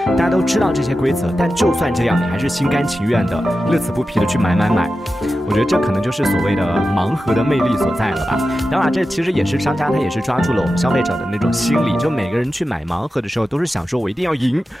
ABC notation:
X:1
M:4/4
L:1/8
Q:"Swing" 1/4=116
K:F
V:1 name="Honky-tonk piano"
[Ece]4- [Ece] [Bb] [cgc']2 | [af'a']2 [fc'f']2 [ee'] [dbd']3 | [cac']2 [cac']2 z [cc'] [dad']2 | [=bg'=b']2 [gd'g']2 [ec'e'] [dd'] [ec'e'] [ff'] |
[ec'e']4- [ec'e'] [Bb] [cgc']2 | [af'a']2 [fc'f']2 [ee'] [dbd']3 |]
V:2 name="Honky-tonk piano" clef=bass
[C,,C,]2 [D,,D,]2 [F,,F,]2 [E,,E,]2 | [F,,,F,,]2 [F,A,C]2 [B,,,B,,]2 [F,B,D]2 | [F,,,F,,]2 [A,CF]2 [D,,D,]2 [A,C^F]2 | [G,,,G,,]2 [G,DF]2 [C,,C,]2 [G,B,G]2 |
[C,,C,]2 [G,CG]2 [G,,,G,,]2 [G,CG]2 | [F,,,F,,]2 [A,CF]2 [B,,,B,,]2 [B,F]2 |]